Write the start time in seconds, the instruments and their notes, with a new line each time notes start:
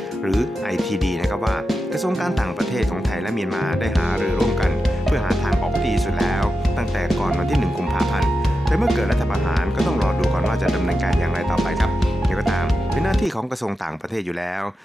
Already playing: steel-string acoustic guitar F3 G#3 C4, clean electric guitar G#4, upright piano A#4
0.11 steel-string acoustic guitar A#3 F4 G#4, clean electric guitar C#4 F4, closed hi-hat
0.33 steel-string acoustic guitar C#3 F3 A#3 F4 G#4, clean electric guitar F4 G#4, kick, closed hi-hat
0.55 steel-string acoustic guitar A#3 F4 G#4, clean electric guitar G#4 C5, upright piano C5, closed hi-hat
0.77 steel-string acoustic guitar F3 A#3 F4 G#4, clean electric guitar F4 A#4, upright piano A#4, snare, closed hi-hat
1.01 clean electric guitar F4 G#4, kick, closed hi-hat
1.24 clean electric guitar F4 A#4, upright piano C5, kick, closed hi-hat
1.45 steel-string acoustic guitar A#3 F4 G#4, upright piano C#5, kick, snare, closed hi-hat
1.68 steel-string acoustic guitar F3 A#3 F4 G#4, clean electric guitar C#4 G4, snare, closed hi-hat
1.91 steel-string acoustic guitar A#3 F4 G#4, clean electric guitar F4 G#4, upright piano C5, closed hi-hat
2.14 steel-string acoustic guitar C3 G3 C4 E4 G4, clean electric guitar E4 G4, closed hi-hat
2.37 steel-string acoustic guitar C4 E4 G4, clean electric guitar G#4 C5, kick, closed hi-hat
2.59 steel-string acoustic guitar G3 C4 E4 G4, clean electric guitar G4 A#4, snare, closed hi-hat
2.83 clean electric guitar F4 G#4, kick, closed hi-hat
3.05 clean electric guitar G4 C5, kick, closed hi-hat
3.27 steel-string acoustic guitar C4 E4 G4, closed hi-hat
3.49 steel-string acoustic guitar G3 C4 E4 G4, clean electric guitar E4 G4, snare
3.61 high tom
3.72 clean electric guitar C4 E4, steel-string acoustic guitar C4 E4 G4, upright piano C5, mid tom
3.84 floor tom
3.95 picked electric bass F1, steel-string acoustic guitar F2 C3 F3 G#3 F4 G#4, clean electric guitar F4 G#4, kick, crash
4.17 steel-string acoustic guitar F3 G#3 F4 G#4, clean electric guitar G#4 C5, upright piano A#4, ride
4.29 picked electric bass F1
4.39 picked electric bass F1, steel-string acoustic guitar F2 C3 F3 G#3 F4 G#4, clean electric guitar F4 A#4, snare, ride
4.61 picked electric bass F1, steel-string acoustic guitar F3 G#3 F4 G#4, clean electric guitar F4 G#4, upright piano C5, kick, ride
4.84 picked electric bass F1, steel-string acoustic guitar F3 G#3 F4 G#4, clean electric guitar G#4 C5, upright piano C5, kick, ride
5.06 picked electric bass F1, upright piano D#5, kick, ride
5.30 picked electric bass F1, steel-string acoustic guitar F2 C3 F3 G#3 F4 G#4, clean electric guitar F4 G#4, snare, ride
5.52 picked electric bass F1, steel-string acoustic guitar F3 G#3 F4 G#4, clean electric guitar G4 A#4, upright piano F5, kick, ride
5.74 picked electric bass F1, steel-string acoustic guitar F2 C3 F3 G#3 F4 G#4, clean electric guitar F4 G#4, upright piano F5, ride
5.97 steel-string acoustic guitar F3 G#3 F4 G#4, clean electric guitar G#4 C5, kick, ride
6.09 picked electric bass F1
6.18 picked electric bass F1, steel-string acoustic guitar F2 C3 F3 G#3 F4 G#4, clean electric guitar F4 A#4, upright piano G#5, snare, ride
6.30 upright piano G5
6.41 picked electric bass F1, steel-string acoustic guitar F3 G#3 F4 G#4, clean electric guitar F4 G#4, upright piano F5, kick, ride
6.64 picked electric bass F1, steel-string acoustic guitar F3 G#3 F4 G#4, clean electric guitar G#4 C5, kick, ride
6.88 picked electric bass F1, snare, ride
7.09 picked electric bass F1, steel-string acoustic guitar F2 C3 F3 G#3 F4 G#4, clean electric guitar F4 G#4, snare, ride
7.31 picked electric bass C#2, steel-string acoustic guitar A#3 F4 G#4, clean electric guitar C#4 F4, upright piano F5, ride
7.53 steel-string acoustic guitar C#3 F3 A#3 F4 G#4, clean electric guitar F4 G#4, upright piano G#5, kick, ride
7.76 steel-string acoustic guitar A#3 F4 G#4, clean electric guitar G#4 C5, ride
7.87 picked electric bass C#2, upright piano A#5
7.99 picked electric bass C#2, steel-string acoustic guitar C#3 F3 A#3 F4 G#4, clean electric guitar F4 A#4, snare, ride
8.20 picked electric bass C#2, steel-string acoustic guitar A#3 F4 G#4, clean electric guitar F4 G#4, upright piano A#5, kick, ride
8.44 picked electric bass C#2, steel-string acoustic guitar F3 A#3 F4 G#4, clean electric guitar A#4 C#5, kick, ride
8.65 picked electric bass C#2, upright piano G#5, kick, ride
8.87 picked electric bass C#2, steel-string acoustic guitar C#3 F3 A#3 F4 G#4, clean electric guitar F4 A#4, upright piano F5, snare, ride
9.10 picked electric bass C#2, steel-string acoustic guitar A#3 F4 G#4, clean electric guitar A#4 C#5, upright piano D#5, kick, ride
9.34 picked electric bass C2, steel-string acoustic guitar C3 D#3 A#3 C4 G#4, clean electric guitar G#4 C5, ride
9.56 steel-string acoustic guitar A#3 C4 G#4, clean electric guitar G4 A#4, kick, ride
9.67 picked electric bass C2
9.78 picked electric bass C2, steel-string acoustic guitar C3 D#3 A#3 C4 G#4, clean electric guitar D#4 G#4, snare, ride
10.00 picked electric bass C2, steel-string acoustic guitar A#3 C4 G#4, clean electric guitar F4 G#4, upright piano C5, kick, ride
10.21 picked electric bass C2, steel-string acoustic guitar D#3 A#3 C4 G#4, clean electric guitar D#4 A#4, upright piano C5, kick, ride
10.44 picked electric bass C2, upright piano D#5, ride
10.66 picked electric bass C2, steel-string acoustic guitar C3 D#3 A#3, clean electric guitar D#4 G#4, upright piano D#5, snare, ride
10.70 steel-string acoustic guitar C4 G#4
10.88 picked electric bass C2, steel-string acoustic guitar C4 G#4, clean electric guitar C#4 F4, upright piano F5, ride
10.93 steel-string acoustic guitar A#3
11.10 picked electric bass F1, steel-string acoustic guitar F2 C3, clean electric guitar F4 G#4, upright piano G#5, kick, ride
11.14 steel-string acoustic guitar F3 G#3 C4 G#4
11.35 steel-string acoustic guitar F3 G#3 C4 G#4, clean electric guitar G#4 C5, ride
11.44 picked electric bass F1, upright piano A#5
11.57 picked electric bass F1, steel-string acoustic guitar F2 C3 F3 G#3 C4 G#4, clean electric guitar F4 A#4, snare, ride
11.77 picked electric bass F1, steel-string acoustic guitar C4 G#4, clean electric guitar F4 G#4, upright piano A#5, kick, ride
11.81 steel-string acoustic guitar F3 G#3
12.02 picked electric bass F1, steel-string acoustic guitar F3 G#3 C4 G#4, clean electric guitar G#4 C5, kick, ride
12.22 picked electric bass F1, upright piano G#5, kick, ride
12.46 picked electric bass F1, steel-string acoustic guitar F2 C3 F3 G#3 C4 G#4, clean electric guitar F4 G#4, upright piano F5, snare, ride
12.69 picked electric bass F1, steel-string acoustic guitar F3 G#3 C4 G#4, clean electric guitar G4 A#4, kick, ride
12.90 picked electric bass F1, steel-string acoustic guitar F2 C3 F3 G#3 C4 G#4, clean electric guitar F4 G#4, upright piano G#5, ride
13.14 steel-string acoustic guitar F3 G#3 C4 G#4, clean electric guitar G#4 C5, kick, ride